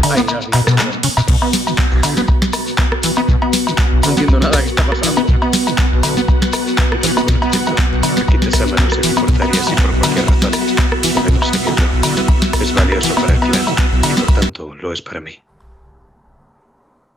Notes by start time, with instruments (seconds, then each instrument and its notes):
0.03 acid bass D3, open hi-hat, cowbell
0.17 acid bass B3, shekere
0.28 cowbell, shekere
0.41 shekere
0.53 acid bass B2, clap, open hi-hat, cowbell
0.67 acid bass B2, cross-stick, shekere
0.78 acid bass B3, clap, cowbell, shekere
0.92 shekere
1.03 acid bass C#3, open hi-hat
1.17 acid bass B2, cowbell, shekere
1.28 acid bass B2, string machine B3 F#4 F#5, kick, crash, shekere
1.42 acid bass B3, cowbell
1.53 snare, open hi-hat, shekere
1.67 acid bass C#3, cowbell, shekere
1.78 acid bass B3, kick, clap, shekere
1.92 acid bass B1
2.03 acid bass D3, open hi-hat, cowbell, shekere
2.17 acid bass B3, snare, shekere
2.28 kick, cowbell, shekere
2.42 snare
2.53 cross-stick, open hi-hat, cowbell, shekere
2.67 shekere
2.78 acid bass B3, kick, clap, cowbell, shekere
2.92 cross-stick
3.03 acid bass E3, open hi-hat, shekere
3.16 acid bass B3, cowbell, shekere
3.28 acid bass B2, kick, shekere
3.42 acid bass B3, cowbell
3.53 snare, open hi-hat, shekere
3.67 acid bass C#3, cowbell, shekere
3.78 acid bass B3, kick, clap, shekere
3.92 acid bass B1
4.03 acid bass D3, open hi-hat, cowbell, shekere
4.17 acid bass B3, snare, shekere
4.28 kick, cowbell, shekere
4.42 snare
4.53 kick, cross-stick, open hi-hat, cowbell, shekere
4.67 shekere
4.78 acid bass B3, kick, clap, cowbell, shekere
4.92 cross-stick
5.03 acid bass E3, open hi-hat, shekere
5.17 acid bass B3, cowbell, shekere
5.28 acid bass B2, kick, shekere
5.42 acid bass B3, cowbell
5.53 snare, open hi-hat, shekere
5.67 acid bass C#3, cowbell, shekere
5.78 acid bass B3, kick, clap, shekere
5.92 acid bass B1
6.03 acid bass D3, open hi-hat, cowbell, shekere
6.17 acid bass B3, snare, shekere
6.28 kick, cowbell, shekere
6.42 snare
6.53 cross-stick, open hi-hat, cowbell, shekere
6.67 shekere
6.78 acid bass B3, kick, clap, cowbell, shekere
6.92 cross-stick
7.03 acid bass E3, open hi-hat, shekere
7.17 acid bass B3, cowbell, shekere
7.28 acid bass B2, kick, snare, shekere
7.42 acid bass B3, cowbell
7.52 snare, open hi-hat, shekere
7.66 acid bass C#3, cowbell, shekere
7.78 acid bass B3, kick, clap, shekere
7.92 acid bass B1
8.03 acid bass D3, open hi-hat, cowbell, shekere
8.17 acid bass B3, snare, shekere
8.28 kick, cowbell, shekere
8.42 snare
8.53 kick, cross-stick, snare, open hi-hat, cowbell, shekere
8.67 shekere
8.78 acid bass B3, kick, clap, cowbell, shekere
8.92 cross-stick
9.03 acid bass E3, open hi-hat, shekere
9.17 acid bass B3, cowbell, shekere
9.28 acid bass B2, string machine E5, kick, ride, shekere
9.42 acid bass B3, cowbell
9.53 snare, open hi-hat, ride, shekere
9.67 acid bass C#3, cowbell, shekere
9.78 acid bass B3, kick, clap, ride, shekere
9.92 acid bass B1
10.03 acid bass D3, open hi-hat, ride, cowbell, shekere
10.17 acid bass B3, snare, shekere
10.27 kick, ride, cowbell, shekere
10.42 snare
10.53 cross-stick, open hi-hat, ride, cowbell, shekere
10.68 shekere
10.78 acid bass B3, kick, clap, ride, cowbell, shekere
10.92 cross-stick
11.03 acid bass E3, open hi-hat, ride, shekere
11.16 acid bass B3, cowbell, shekere
11.28 acid bass B2, kick, ride, shekere
11.42 acid bass B3, cowbell
11.53 snare, open hi-hat, ride, shekere
11.67 acid bass C#3, cowbell, shekere
11.78 acid bass B3, kick, clap, ride, shekere
11.92 acid bass B1
12.03 acid bass D3, open hi-hat, ride, cowbell, shekere
12.17 acid bass B3, snare, shekere
12.28 kick, ride, cowbell, shekere
12.42 snare
12.53 kick, cross-stick, open hi-hat, ride, cowbell, shekere
12.67 shekere
12.78 acid bass B3, kick, clap, ride, cowbell, shekere
12.92 cross-stick
13.03 acid bass E3, open hi-hat, ride, shekere
13.17 acid bass B3, cowbell, shekere
13.28 acid bass B2, kick, ride, shekere
13.42 acid bass B3, cowbell
13.53 snare, open hi-hat, ride, shekere
13.67 acid bass C#3, cowbell, shekere
13.78 acid bass B3, kick, clap, ride, shekere
13.92 acid bass B1
14.03 acid bass D3, open hi-hat, ride, cowbell, shekere
14.17 acid bass B3, snare, shekere
14.28 kick, ride, cowbell, shekere
14.42 snare